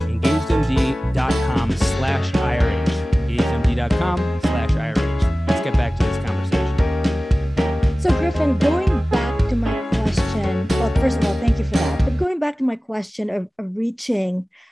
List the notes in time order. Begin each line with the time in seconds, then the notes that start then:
0.00 E2
0.23 A3 C#4 E4 A4 E5, snare, closed hi-hat, tambourine
0.50 A1 E3 A3 C#4 A4, kick, closed hi-hat
0.63 closed hi-hat
0.76 A3 C#4 E4 A4 B4, kick, snare, tambourine
0.90 muted fingered electric bass stroke
1.04 B1
1.17 snare
1.28 C#2 A3 C#4 E4 A4 C#5, snare, tambourine
1.54 F1, snare
1.70 snare
1.80 F#1 A3 C#4 F#4 A4 C#5, kick, snare, crash
2.07 F#2 A3 C#4 F#4 A4 D#5, ride
2.33 C#2 A3 C#4 F#4 A4 C#5, snare, ride
2.60 D#2 A#3 C#4 D#4 G4 A#4, kick, crash
2.86 snare, ride
3.13 C#2, kick, ride
3.38 D#2 A#3 C#4 D#4 G4 A#4, snare, ride
3.64 D2, kick, snare, ride
3.90 D#2 G#3 C4 D#4 G#4 C5, kick, snare, ride
4.16 E2 G#3 C4 D#4 G#4 C5, ride
4.43 D#2 G#3 C4 D#4 G#4 D#5, snare, ride
4.69 D#3, kick, ride
4.95 C#2 G#3 C#4 E4 G#4 C#5, snare, ride
5.22 E2 E5, kick, ride
5.47 G#3 C#4 E4 G#4 C#5 G#5, snare, ride
5.73 C#2 G#5, kick, snare, ride
5.88 F1
6.00 F#1 A3 C#4 F#4 A4 C#5, kick, snare, ride
6.26 F#2 A3 C#4 F#4 A4 C#5, ride
6.52 C#2 A3 C#4 F#4 A4 C#5, snare, ride
6.78 D#2 A#3 C#4 D#4 G4 A#4, kick, ride
7.04 snare, ride
7.31 C#2, kick, ride
7.56 D#2 A#3 C#4 D#4 G4 A#4, snare, ride
7.83 D2, kick, snare, ride
8.08 D#2 D#3 G#3 C4 D#4 G#4 C5, kick, snare, ride
8.34 E2 G#3 C4 D#4 G#4 C5, ride
8.60 G#3 C4 D#4 G#4 C5, snare, ride
8.87 D#2 D#3 G#3 C4 G#4, kick, ride
9.11 C#2 E3 G#3 C#4 E4 G#4 C#5, snare, ride
9.39 G#1, kick, ride
9.65 G#3 C#4 E4 G#4 C#5
9.92 B1, snare
10.05 F1, snare
10.17 F#1 A3 C#4 F#4 A4 C#5, kick, snare, ride, tambourine
10.43 F#2 A3 C#4 F#4 A4 C#5, ride
10.69 C#2 A3 C#4 F#4 A4 C#5, snare, ride, tambourine
10.95 D#2 A#3 C#4 D#4 G4 A#4, kick, ride
11.21 snare, ride, tambourine
11.48 C#2, kick, ride
11.74 D#2 A#3 C#4 D#4 G4 A#4, snare, ride, tambourine
12.00 D2, kick, ride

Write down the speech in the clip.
EngagedMD.com slash IRH. EngagedMD.com slash IRH. Let's get back to this conversation. So, Griffin, going back to my question, well, first of all, thank you for that. But going back to my question of, of reaching